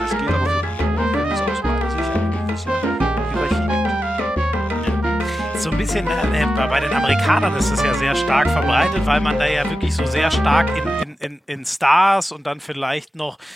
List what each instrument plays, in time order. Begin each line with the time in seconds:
Already playing: fm bass A#1, trumpet A4
0.10 grand piano G#4 G#5 G#6, trumpet A#4, high bongo, high conga, high timbale, low timbale, short guiro
0.26 fm bass F2, grand piano D4 D5 D6, trumpet C5, high bongo, high conga, low conga, high timbale, short guiro, claves
0.46 trumpet D5, high bongo, high conga, low conga, long guiro
0.63 trumpet F4, grand piano G#4 G#5 G#6, high bongo, high conga, high timbale
0.79 fm bass D#2, trumpet G#4, high bongo, low bongo, high conga, high timbale, low timbale, short guiro, claves
0.96 grand piano A#3 A#4 A#5, trumpet C5, high conga, short guiro
1.13 grand piano D3 D4 D5, trumpet D5, high bongo, high conga, high timbale, long guiro
1.24 trumpet D#5
1.30 grand piano G3 G4 G5, high bongo, high conga, high timbale
1.37 trumpet D5
1.47 trumpet C5, high bongo, high conga, high timbale, low timbale, short guiro, claves
1.63 fm bass C2, grand piano A#3 A#4 A#5, trumpet G#4, high bongo, high conga, short guiro
1.81 trumpet G4, high bongo, high conga, high timbale, long guiro
1.98 grand piano E3 E4 E5, high bongo, high conga, high timbale, claves
2.14 fm bass F2, high bongo, low bongo, high conga, low timbale, short guiro
2.32 grand piano G#3 G#4 G#5, high conga, short guiro
2.49 high bongo, high conga, high timbale, long guiro, claves
2.66 grand piano C4 C5 C6, trumpet C5, high bongo, high conga
2.83 grand piano F4 F5 F6, trumpet A#4, high bongo, high conga, high timbale, short guiro
3.00 fm bass A#1, grand piano G#3 G#4 G#5, trumpet G4, high bongo, high conga, low conga, high timbale, short guiro, claves
3.17 trumpet G#4, high bongo, high conga, low conga, low timbale, long guiro
3.34 grand piano F4 F5 F6, trumpet C5, high bongo, high conga, low timbale
3.50 fm bass D#2, trumpet F5, high bongo, low bongo, high conga, low timbale, short guiro, claves
3.68 grand piano C4 C5 C6, trumpet G#5, high conga, low timbale, short guiro
3.85 grand piano G3 G4 G5, trumpet G5, high bongo, high conga, high timbale, long guiro
4.02 trumpet F5, high bongo, high conga, high timbale
4.18 grand piano C4 C5 C6, trumpet D5, high bongo, high conga, high timbale, low timbale, short guiro, claves
4.36 fm bass D#2, trumpet C#5, high bongo, high conga, short guiro
4.53 grand piano G3 G4 G5, trumpet C5, high bongo, high conga, high timbale, long guiro
4.70 grand piano A#3 A#4 A#5, trumpet D#4, high bongo, high conga, high timbale, claves
4.87 fm bass D2, trumpet G4, high bongo, low bongo, high conga, low timbale, short guiro
5.03 grand piano F3 F4 F5, trumpet A#4, high conga, short guiro
5.20 trumpet C5, high bongo, high conga, high timbale, long guiro, claves
5.37 grand piano G#3 G#4 G#5, high bongo, high conga
5.54 high bongo, high conga, high timbale, low timbale, short guiro
5.72 fm bass G1, grand piano D4 D5 D6, high bongo, high conga, low conga, high timbale, short guiro, claves
5.89 grand piano F3 F4 F5, high bongo, high conga, low conga, long guiro
6.06 grand piano B3 B4 B5, trumpet B4, high bongo, high conga, high timbale
6.22 fm bass C2, trumpet G#4, high bongo, low bongo, high conga, high timbale, low timbale, short guiro, claves
6.40 grand piano A#3 A#4 A#5, trumpet F#4, high conga, short guiro
6.57 grand piano D#3 D#4 D#5, trumpet G4, high bongo, high conga, high timbale, long guiro
6.71 trumpet A#4, high bongo, high conga, high timbale
6.82 trumpet D5
6.91 grand piano A#3 A#4 A#5, trumpet G5, high bongo, high conga, high timbale, low timbale, short guiro, claves
7.08 fm bass G2, trumpet F5, high bongo, high conga, short guiro
7.25 grand piano D#3 D#4 D#5, trumpet D#5, high bongo, high conga, high timbale, long guiro
7.43 grand piano G3 G4 G5, trumpet G4, high bongo, high conga, high timbale, claves
7.59 fm bass A#1, trumpet A#4, high bongo, low bongo, high conga, low timbale, short guiro
7.77 grand piano C#3 C#4 C#5, trumpet D5, high conga, short guiro
7.93 trumpet C#5, high bongo, high timbale, long guiro, claves
8.11 grand piano F3 F4 F5, trumpet C5, high bongo, high conga
8.28 trumpet D#5, high bongo, high conga, high timbale, low timbale, short guiro
8.45 fm bass D#2, grand piano A#3 A#4 A#5, trumpet F5, high bongo, high conga, low conga, high timbale, short guiro, claves
8.62 grand piano C#3 C#4 C#5, trumpet G5, high bongo, high conga, low conga, long guiro
8.79 grand piano G3 G4 G5, trumpet C#5, high bongo, high conga, high timbale
8.96 fm bass G#1, high bongo, high conga, high timbale, low timbale, short guiro, claves
9.13 grand piano G3 G4 G5, low bongo, high conga, short guiro
9.30 grand piano C3 C4 C5, high bongo, high conga, high timbale, long guiro
9.48 high bongo, high conga, high timbale
9.64 grand piano G3 G4 G5, high bongo, high conga, high timbale, low timbale, short guiro, claves
9.82 fm bass D#2, high bongo, high conga, short guiro
9.98 grand piano C3 C4 C5, high bongo, high conga, high timbale, long guiro
10.16 grand piano D#3 D#4 D#5, trumpet D#4, high bongo, high conga, high timbale, claves
10.33 fm bass D2, trumpet G4, high bongo, low bongo, high conga, low timbale, short guiro
10.50 grand piano C3 C4 C5, trumpet A#4, high conga, short guiro
10.67 trumpet C5, high bongo, high timbale, long guiro, claves
10.85 grand piano F3 F4 F5, trumpet D#5, high bongo, high conga